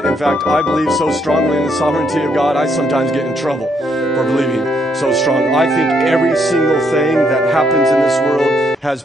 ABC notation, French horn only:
X:1
M:3/4
L:1/8
Q:1/4=145
K:C
V:1 name="French horn" clef=bass
G, G, G, G, G, G, | G,2 F,2 F,2 | E,4- E, z | E4 G2 |
F D C4 | G6 | G4 A2 |]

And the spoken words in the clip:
In fact, I believe so strongly in the sovereignty of God, I sometimes get in trouble for believing so strong. I think every single thing that happens in this world has